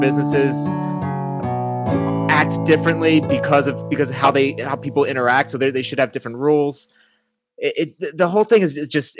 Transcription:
Already playing: D3 A3
0.32 E4
0.65 F#3
1.02 C#3
1.43 B2
1.86 A2 E3
1.91 C#4 E4 G4
3.23 A4
3.29 C#5

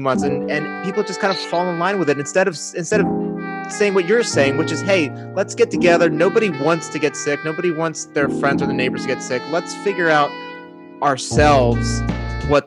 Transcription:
0.14 G3 D4
0.21 A4 F#5
0.28 B4
0.58 G4
0.93 A4
1.51 G4
2.93 F3 C4
3.00 D#4 G5
3.06 G#3
3.37 G4
3.72 G#4
4.30 A#2 A#4
4.36 A#3 C4
4.43 D4 G#4
5.73 D#3 A#3
5.79 C4 F4
5.86 G4
6.16 G4
6.51 A4
7.09 G4
8.20 D#3 A#3 C4
8.25 F4 G4
8.51 F3 C#4
8.58 D#4 G#5
8.65 A3
8.95 G#4
9.30 A4
9.88 B4
11.31 A#2 A#3
11.37 A#1 C4, kick, shaker
11.41 D4 A4
11.59 shaker
11.72 G4, closed hi-hat, shaker
11.96 shaker
12.07 A4, snare, shaker
12.29 shaker
12.41 D2, closed hi-hat, shaker

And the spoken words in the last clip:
months and and people just kind of fall in line with it instead of instead of saying what you're saying which is hey let's get together nobody wants to get sick nobody wants their friends or their neighbors to get sick let's figure out ourselves what